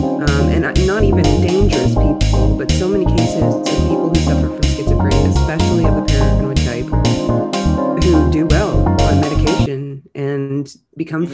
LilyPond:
<<
  \new Staff \with { instrumentName = "String machine" } { \time 4/4 \key ees \mixolydian \tempo 4 = 124 <ees' c''>1~ | <ees' c''>1~ | <ees' c''>1 | <ees' c''>1~ |
<ees' c''>1 | }
  \new Staff \with { instrumentName = "Clean electric guitar" } { \time 4/4 \key ees \mixolydian <des' f' g' c''>8 r16 <des' f' g' c''>16 r4 r16 <f' ges' bes'>16 r8 <f' ges' aes'>16 r16 <f' ges' bes'>16 r16 | <g' aes' c''>8 r16 <g' aes' c''>16 r4 r16 <d' aes' bes'>16 r8 <d' aes' bes'>16 r16 <des' f' g' c''>8~ | <des' f' g' c''>8 r16 <des' f' g' c''>16 r4 r16 <f' ges' bes'>16 r8 <f' ges' bes'>16 r16 <f' ges' bes'>16 r16 | <g' aes' c''>8 r16 <g' aes' c''>16 r4 r16 <d' aes' bes'>16 r8 <d' aes' c''>16 r16 <des' f' g' c''>8~ |
<des' f' g' c''>8 r16 <des' f' g' c''>16 r4 r16 <f' ges' bes'>16 r8 <f' ges' des''>16 r16 <f' ges' bes'>16 r16 | }
  \new Staff \with { instrumentName = "Tine electric piano" } { \time 4/4 \key ees \mixolydian <g c' des' f'>16 r8 <g c' des' f'>16 r4 <aes bes des' f'>8 <aes bes des' f'>16 r8. <aes bes des' f'>16 r16 | <g bes c' ees'>16 r8 <g bes c' ees'>8 r4 r16 <aes c' d' f'>8 <aes c' d' f'>16 r16 <g c' des' f'>8 | <g c' des' f'>16 r8 <g c' des' f'>16 r4 <aes bes des' f'>8 <aes bes des' f'>16 r8. <aes bes des' f'>16 r16 | <g bes c' ees'>16 r8 <g bes c' ees'>8 r4 r16 <aes c' d' f'>8 <aes c' d' f'>16 r16 <g c' des' f'>8 |
<g c' des' f'>16 r8 <g c' des' f'>16 r4 <aes bes des' f'>8 <aes bes des' f'>16 r8. <aes bes des' f'>16 r16 | }
  \new Staff \with { instrumentName = "Fingered electric bass" } { \clef bass \time 4/4 \key ees \mixolydian r8 ees,8 r8 des,16 r16 ges,,16 ges,16 ges,,16 ges,16 r16 ges,,16 r16 bes,16 | aes,,16 r16 aes,,8 r8 ees,16 r8 bes,,16 bes,16 r16 bes,16 r8 ees,16 | r8 ees,8 r8 des,16 r16 ges,,16 ges,16 ges,,16 ges,16 des,16 r16 ges,16 bes,16 | aes,,16 r16 aes,,8 r8 ees,16 r8 bes,,16 bes,16 r16 bes,16 r8 ees,16 |
r8 ees,8 r8 des,16 r16 ges,,16 ges,16 ges,,16 ges,16 r16 ges,,16 r16 bes,16 | }
  \new DrumStaff \with { instrumentName = "Drums" } \drummode { \time 4/4 r8 hho8 r8 hho8 r8 hho8 hho8 hho8 | r8 hho8 r8 hho8 r8 hho8 r8 hho8 | r8 hho8 r8 hho8 r8 hho8 hho8 hho8 | r8 hho8 r8 hho8 r8 hho8 r8 hho8 |
r8 hho8 r8 hho8 r8 hho8 hho8 hho8 | }
>>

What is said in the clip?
um, and not even dangerous people, but so many cases of people who suffer from schizophrenia, especially of the paranoid type, who do well on medication and become mm-hmm.